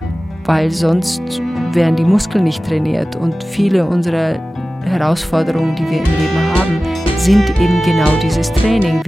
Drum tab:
CC |------|------|------|------|
RD |------|------|------|------|
SD |------|------|------|------|
BD |------|------|------|------|

CC |x-----|------|
RD |--x-x-|x-x-xx|
SD |--o-o-|--o-o-|
BD |o-o-o-|o-o-o-|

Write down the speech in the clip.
weil sonst wären die Muskeln nicht trainiert. Und viele unserer Herausforderungen, die wir im Leben haben, sind eben genau dieses Training.